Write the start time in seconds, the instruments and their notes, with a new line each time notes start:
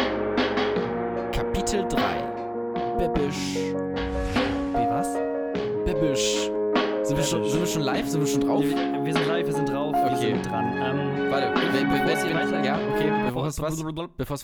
Already playing: fingered electric bass G#1, grand piano G#3 D#4 C5
0.14 grand piano G#3
0.35 grand piano D#4, snare
0.54 grand piano G#3, snare
0.76 fingered electric bass A#1, grand piano A#3, kick, closed hi-hat
0.96 grand piano F4
1.16 grand piano C#5, closed hi-hat
1.37 grand piano A#3
1.55 grand piano F4, closed hi-hat
1.76 grand piano A#3
1.95 grand piano F4, snare, closed hi-hat
2.15 grand piano C#5
2.34 grand piano F4, closed hi-hat
2.54 grand piano A#3
2.74 grand piano F4, kick, closed hi-hat
2.95 grand piano A#3
3.14 fingered electric bass F#1, grand piano F#3, kick, closed hi-hat
3.35 grand piano C#4
3.55 grand piano A#4, closed hi-hat
3.74 grand piano C#5
3.94 grand piano A#4, snare, closed hi-hat
4.15 grand piano C#5
4.35 grand piano C#4, snare, closed hi-hat
4.54 grand piano C#5
4.74 grand piano A#4 F5, closed hi-hat
4.95 grand piano C#5
5.15 grand piano A#4 D#5, closed hi-hat
5.34 grand piano C#5
5.54 fingered electric bass G#1, grand piano G#3, kick, closed hi-hat
5.74 grand piano D#4
5.93 grand piano C5, closed hi-hat
6.13 grand piano G#3
6.33 grand piano D#4, snare, closed hi-hat
6.54 grand piano G#3
6.73 grand piano D#4, snare, closed hi-hat
6.93 grand piano C5
7.13 grand piano D#4, closed hi-hat
7.32 grand piano G#3
7.51 grand piano D#4, kick, closed hi-hat
7.71 grand piano G#3
7.92 fingered electric bass C#2, grand piano C#3, kick, closed hi-hat
8.12 grand piano G#3
8.33 grand piano C#4, closed hi-hat
8.53 grand piano G#4
8.72 grand piano F4
8.76 snare, closed hi-hat
8.93 grand piano G#4
9.13 grand piano G#3, snare, closed hi-hat
9.34 grand piano C#5
9.54 grand piano C#4 G#5, closed hi-hat
9.73 grand piano G#4
9.93 grand piano F4 F5, closed hi-hat
10.13 grand piano G#4
10.32 fingered electric bass F#1, analog synth pad C#3 G#3 F#4, grand piano F#3, violin section G#5, kick, closed hi-hat
10.53 grand piano C#4
10.73 grand piano G#4, closed hi-hat
10.93 grand piano C#5
11.13 grand piano G#4, violin section F#5, closed hi-hat
11.33 grand piano C#5
11.53 grand piano C#4, violin section F#5, snare, closed hi-hat
11.73 grand piano C#5
11.93 grand piano G#4, closed hi-hat
12.13 grand piano C#5
12.32 grand piano G#4, kick, closed hi-hat
12.53 grand piano C#5
12.73 analog synth pad A#2 D#4, grand piano G#3, violin section G#5, kick, closed hi-hat
12.93 grand piano D#4
13.14 grand piano G#4, closed hi-hat